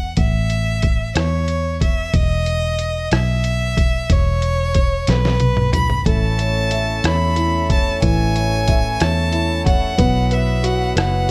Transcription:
Already playing: fingered electric bass E2, violin F#5
0.17 fingered electric bass A1, violin E5, kick, closed hi-hat
0.50 closed hi-hat
0.82 kick, closed hi-hat
1.16 fingered electric bass E2, violin C#5, cross-stick, closed hi-hat
1.48 closed hi-hat
1.81 violin E5, kick, closed hi-hat
2.14 fingered electric bass E1, violin D#5, kick, closed hi-hat
2.46 closed hi-hat
2.79 closed hi-hat
3.12 fingered electric bass B1, violin E5, cross-stick, closed hi-hat
3.44 closed hi-hat
3.77 kick, closed hi-hat
4.10 fingered electric bass E1, violin C#5, kick, closed hi-hat
4.42 closed hi-hat
4.74 kick, closed hi-hat
5.07 fingered electric bass B1, violin B4, snare, closed hi-hat
5.25 snare
5.40 closed hi-hat, high tom
5.57 mid tom
5.73 violin B5, closed hi-hat, mid tom
5.90 floor tom
6.06 fingered electric bass A1, grand piano A3, tonewheel organ A3 C#4 E4, violin A5, kick, closed hi-hat
6.38 grand piano C#5, closed hi-hat
6.71 grand piano E5, closed hi-hat
7.04 fingered electric bass E2, grand piano C#5, violin B5, cross-stick, closed hi-hat
7.36 grand piano E4, closed hi-hat
7.69 grand piano C#5, violin A5, kick, closed hi-hat
8.02 fingered electric bass A1, grand piano E3, violin G#5, kick, closed hi-hat
8.36 grand piano C#5, closed hi-hat
8.68 grand piano E5, kick, closed hi-hat
9.00 fingered electric bass E2, grand piano C#5, violin A5, cross-stick, closed hi-hat
9.32 grand piano E4, closed hi-hat
9.66 grand piano C#5, violin F#5, kick, closed hi-hat
9.98 fingered electric bass B1, tonewheel organ F#3 B3, grand piano B3, kick, closed hi-hat
10.31 grand piano B4, violin E5, closed hi-hat
10.63 grand piano F#4, violin F#5, closed hi-hat
10.96 fingered electric bass F#1, grand piano B4, violin F#5, cross-stick, closed hi-hat

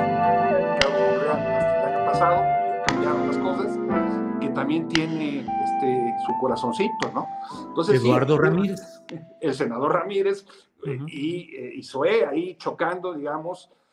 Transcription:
Already playing: fingered electric bass G1, synth keys D3 E3 F3 A3 B3, analog synth pad G4 B4 D5 A5, soft synth lead F5
0.51 soft synth lead C#5
0.59 soft synth lead D5
0.81 finger snap
1.10 muted fingered electric bass stroke
1.28 soft synth lead F5
1.33 fingered electric bass A1, analog synth pad D5, soft synth lead E5, kick
1.61 kick
1.85 soft synth lead F5, muted fingered electric bass stroke
2.13 fingered electric bass D2
2.36 kick
2.86 fingered electric bass A#1, synth keys C#3 G#3 A#3 C4 E4, analog synth pad G#4 A#4 F5, finger snap
2.97 synth keys F4
3.88 synth keys C3 G3 A3, kick
3.94 synth keys B3 E4
4.95 finger snap
5.47 soft synth lead G5, kick
6.28 soft synth lead A5
6.50 soft synth lead A5, kick
7.02 soft synth lead G5, finger snap
7.48 synth keys D3, soft synth lead C6
7.52 synth keys G3 B3 C4, soft synth lead B5, kick
7.58 synth keys D#4
7.64 synth keys E4
8.07 soft synth lead E5
9.09 finger snap
11.16 finger snap

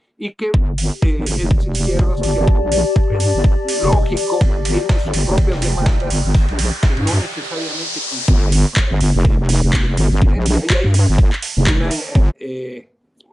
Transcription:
0.54 wobble bass G1, ambient pad G4, kick
0.78 open hi-hat
1.02 kick
1.16 wobble bass G1
1.23 wobble bass G1, ambient pad D5, open hi-hat
1.41 wobble bass F1
1.48 ambient pad A5, kick
1.75 open hi-hat
1.89 wobble bass F1
1.99 kick
2.23 wobble bass G1, open hi-hat
2.37 wobble bass G1
2.48 kick
2.62 wobble bass A#1
2.72 open hi-hat
2.96 kick
3.10 wobble bass G2
3.20 open hi-hat
3.34 wobble bass G1
3.44 kick
3.68 open hi-hat
3.83 wobble bass F1
3.93 kick
4.17 open hi-hat
4.40 wobble bass G1, ambient pad G5, kick, ride, riser
4.65 open hi-hat, ride
4.89 kick, snare, ride
5.03 wobble bass G1
5.13 wobble bass G1, open hi-hat, ride
5.28 wobble bass F1
5.38 kick, ride
5.52 snare
5.62 open hi-hat, ride
5.76 wobble bass F1
5.86 kick, snare, ride
6.00 ride
6.10 wobble bass G1, open hi-hat
6.25 wobble bass G1
6.34 kick, open hi-hat
6.49 wobble bass A#1, ride
6.59 open hi-hat, ride
6.83 kick, snare, ride
6.97 wobble bass G2, ride
7.07 snare, open hi-hat, ride
8.28 wobble bass G1, kick
8.52 open hi-hat
8.76 kick, clap
8.91 wobble bass G1
9.01 wobble bass G1, open hi-hat
9.15 wobble bass F1
9.25 kick
9.49 open hi-hat
9.63 wobble bass F1
9.73 ambient pad A5, kick, clap
9.97 wobble bass G1, open hi-hat
10.12 wobble bass G1
10.22 kick
10.36 wobble bass A#1
10.46 open hi-hat
10.70 kick, clap
10.84 wobble bass G2
10.94 open hi-hat
11.08 wobble bass G1
11.18 kick
11.33 clap
11.42 open hi-hat
11.57 wobble bass F1
11.67 kick, clap
11.91 open hi-hat
12.15 wobble bass G1, kick

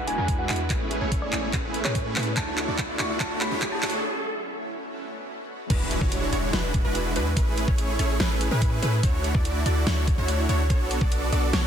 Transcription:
Already playing: 808-style bass E1, ambient pad D3 G#3 B3 E4 F#4, supersaw synth G#3 D4 E4 F#4 B4, riser
0.07 synth pluck G#5, closed hi-hat
0.18 808-style bass E2, supersaw synth G#3 D4 E4 F#4 B4
0.28 kick, closed hi-hat
0.39 synth pluck F#5
0.49 808-style bass E2, supersaw synth G#3 D4 E4 F#4 B4, clap, closed hi-hat
0.53 closed hi-hat
0.56 closed hi-hat
0.70 808-style bass A1, ambient pad C#3 A3, supersaw synth A3 C#4 E4 G#4 B4, kick, clap, closed hi-hat
0.91 closed hi-hat
1.01 808-style bass A1, supersaw synth A3 C#4 E4 G#4 C#5
1.12 kick, closed hi-hat
1.22 synth pluck D5
1.32 808-style bass A1, supersaw synth A3 C#4 E4 G#4 C#5, clap, closed hi-hat
1.53 808-style bass A1, supersaw synth A3 C#4 E4 G#4 B4, kick, clap, closed hi-hat
1.74 closed hi-hat
1.84 808-style bass A2, supersaw synth A3 C#4 E4 G#4 B4, synth pluck C#5, clap
1.95 kick, closed hi-hat
2.16 808-style bass A2, supersaw synth A3 C#4 E4 G#4 B4, clap, closed hi-hat
2.19 closed hi-hat
2.23 closed hi-hat
2.37 808-style bass D2, ambient pad D3 F#3 A3 C#4 E4, supersaw synth A3 D4 E4 F#4 C#5, synth pluck A5, kick, clap, closed hi-hat
2.58 clap, closed hi-hat
2.68 808-style bass D2, supersaw synth A3 D4 E4 F#4 D5
2.78 kick, clap, closed hi-hat
2.99 808-style bass D2, supersaw synth A3 D4 E4 F#4 D5, synth pluck C#6, clap, closed hi-hat
3.20 808-style bass D2, supersaw synth A3 D4 E4 F#4 C#5, synth pluck A5, kick, clap, closed hi-hat
3.41 synth pluck B5, clap, closed hi-hat
3.51 808-style bass D2, supersaw synth A3 D4 E4 F#4 C#5
3.62 kick, clap, closed hi-hat
3.72 synth pluck A5
3.83 808-style bass D2, supersaw synth A3 D4 E4 F#4 C#5, clap, closed hi-hat
3.86 closed hi-hat
3.90 closed hi-hat
4.04 ambient pad D3 A3 B3 F#4
5.70 808-style bass E1, supersaw synth G#3 D4 E4 F#4 B4, synth pluck B4, kick, closed hi-hat, crash, impact
5.91 closed hi-hat
6.01 808-style bass E1, supersaw synth G#3 D4 E4 F#4 C#5, synth pluck C#5, kick
6.12 closed hi-hat
6.32 808-style bass E1, supersaw synth G#3 D4 E4 F#4 C#5, synth pluck C#5, closed hi-hat
6.53 808-style bass E1, supersaw synth G#3 D4 E4 F#4 B4, synth pluck B4, snare, closed hi-hat
6.74 kick, closed hi-hat
6.85 808-style bass E1, supersaw synth G#3 D4 E4 F#4 B4, synth pluck B4
6.95 closed hi-hat
7.16 808-style bass E2, supersaw synth G#3 D4 E4 F#4 B4, synth pluck B4, closed hi-hat
7.37 808-style bass A1, supersaw synth A3 C#4 E4 G#4 B4, synth pluck B4, kick, closed hi-hat
7.57 closed hi-hat
7.68 808-style bass A1, supersaw synth A3 C#4 E4 G#4 C#5, synth pluck C#5, kick
7.78 closed hi-hat
7.99 808-style bass A1, supersaw synth A3 C#4 E4 G#4 C#5, synth pluck C#5, closed hi-hat
8.20 808-style bass A1, supersaw synth A3 C#4 E4 G#4 B4, synth pluck B4, snare, closed hi-hat
8.41 closed hi-hat
8.51 808-style bass A2, supersaw synth A3 C#4 E4 G#4 B4, synth pluck B4
8.62 kick, closed hi-hat
8.82 808-style bass A2, supersaw synth A3 C#4 E4 G#4 B4, synth pluck B4, closed hi-hat
9.03 808-style bass D2, supersaw synth A3 D4 E4 F#4 C#5, synth pluck C#5, kick, closed hi-hat
9.24 closed hi-hat
9.35 808-style bass D2, supersaw synth A3 D4 E4 F#4 D5, synth pluck D5, kick
9.45 closed hi-hat
9.66 808-style bass D2, supersaw synth A3 D4 E4 F#4 D5, synth pluck D5, closed hi-hat
9.87 808-style bass D2, supersaw synth A3 D4 E4 F#4 C#5, synth pluck C#5, snare, closed hi-hat
10.07 kick, closed hi-hat
10.18 808-style bass D2, supersaw synth A3 D4 E4 F#4 C#5, synth pluck C#5
10.28 closed hi-hat
10.49 808-style bass D2, supersaw synth A3 D4 E4 F#4 C#5, synth pluck C#5, closed hi-hat
10.70 808-style bass B1, supersaw synth B3 D4 F#4 A4 C#5, synth pluck C#5, kick, closed hi-hat
10.91 closed hi-hat
11.01 808-style bass B1, supersaw synth B3 F#4, synth pluck D5, kick
11.12 closed hi-hat
11.32 808-style bass B1, supersaw synth B3 D4 F#4 A4 D5, synth pluck D5, closed hi-hat
11.53 808-style bass B1, supersaw synth B3 D4 F#4 A4 C#5, synth pluck C#5, snare, closed hi-hat

